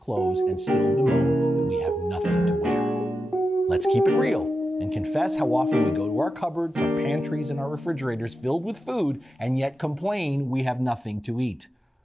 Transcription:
0.17 0.53 F#4 medium
0.67 0.91 D#3 soft
0.67 0.91 A#3 medium
0.67 0.91 D4 medium
0.67 0.91 G4 medium
0.67 1.09 G4 medium
1.06 1.66 C3 medium
1.06 1.67 E3 medium
1.06 1.67 A#3 medium
1.06 1.67 C#4 medium
1.06 1.89 A#4 medium
1.88 3.00 G#4 loud
2.24 2.48 F2 medium
2.24 2.48 D#3 medium
2.24 2.48 G#3 medium
2.24 2.48 C4 medium
2.64 3.24 A#2 medium
2.64 3.24 G#3 soft
2.64 3.24 D4 medium
2.64 3.24 F#4 medium
3.33 3.80 F#4 loud
3.85 4.24 G4 medium
4.08 4.20 D#3 medium
4.08 4.20 A#3 medium
4.08 4.20 D4 medium
4.08 4.21 G4 medium
4.24 6.28 D#4 medium
5.72 5.85 D#3 medium
5.72 5.85 A#3 medium
5.72 5.86 D4 medium
5.72 5.86 G4 medium
6.75 10.40 D#3 medium
6.75 10.40 A#3 medium
6.75 10.40 D4 medium
6.75 10.40 G4 medium

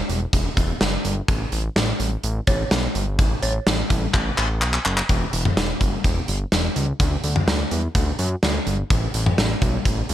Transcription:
0.09 0.26 E1 loud
0.09 closed hi-hat medium
0.33 0.50 E1 loud
0.33 kick loud
0.33 closed hi-hat medium
0.57 0.74 E1 loud
0.57 kick medium
0.57 closed hi-hat medium
0.81 0.98 F#1 loud
0.81 snare loud
0.81 closed hi-hat medium
1.05 1.21 G1 medium
1.05 closed hi-hat medium
1.28 1.45 A1 loud
1.28 kick loud
1.28 closed hi-hat medium
1.52 1.69 A1 loud
1.52 closed hi-hat medium
1.76 1.93 A1 loud
1.76 snare loud
1.76 closed hi-hat medium
2.00 2.16 A1 loud
2.00 closed hi-hat medium
2.23 2.40 A1 loud
2.23 closed hi-hat medium
2.47 2.64 A1 loud
2.47 kick loud
2.47 closed hi-hat medium
2.47 cowbell medium
2.71 2.88 B1 loud
2.71 snare loud
2.71 closed hi-hat medium
2.95 3.20 G1 medium
2.95 closed hi-hat medium
3.19 3.36 A1 loud
3.19 kick loud
3.19 closed hi-hat medium
3.43 3.59 A1 loud
3.43 closed hi-hat medium
3.43 cowbell medium
3.67 3.83 A1 loud
3.67 snare loud
3.67 closed hi-hat medium
3.90 4.07 A1 loud
3.90 kick medium
3.90 closed hi-hat medium
4.14 4.31 A1 loud
4.14 kick loud
4.14 clap medium
4.38 4.63 A1 loud
4.38 clap medium
4.62 4.78 B1 loud
4.62 clap medium
4.74 clap medium
4.86 5.02 F#1 medium
4.86 clap loud
4.97 clap medium
5.09 5.26 E1 loud
5.09 kick loud
5.09 closed hi-hat medium
5.33 5.50 E1 loud
5.33 closed hi-hat medium
5.45 mid tom loud
5.57 5.74 E1 loud
5.57 snare loud
5.57 closed hi-hat medium
5.81 5.97 F#1 medium
5.81 kick medium
5.81 closed hi-hat medium
6.04 6.21 E1 loud
6.04 kick medium
6.04 closed hi-hat medium
6.28 6.45 G1 medium
6.28 closed hi-hat medium
6.52 6.69 E1 loud
6.52 snare loud
6.52 closed hi-hat medium
6.76 6.93 C#2 medium
6.76 closed hi-hat medium
7.00 7.17 D2 loud
7.00 kick loud
7.00 closed hi-hat medium
7.24 7.40 D2 medium
7.24 closed hi-hat medium
7.36 mid tom medium
7.47 7.64 D2 loud
7.47 snare loud
7.47 closed hi-hat medium
7.71 7.88 E2 medium
7.71 closed hi-hat medium
7.95 8.12 D2 loud
7.95 kick loud
7.95 closed hi-hat medium
8.19 8.36 F#2 loud
8.19 closed hi-hat medium
8.43 8.59 D2 loud
8.43 snare loud
8.43 closed hi-hat medium
8.67 8.83 G1 medium
8.67 closed hi-hat medium
8.90 9.07 A1 loud
8.90 kick loud
8.90 closed hi-hat medium
9.14 9.31 A1 loud
9.14 closed hi-hat medium
9.26 mid tom medium
9.38 9.55 A1 medium
9.38 snare loud
9.38 closed hi-hat medium
9.62 9.79 B1 loud
9.62 kick medium
9.62 closed hi-hat medium
9.85 10.02 A1 loud
9.85 kick medium
9.85 closed hi-hat medium
10.09 10.13 C#2 medium
10.09 closed hi-hat medium

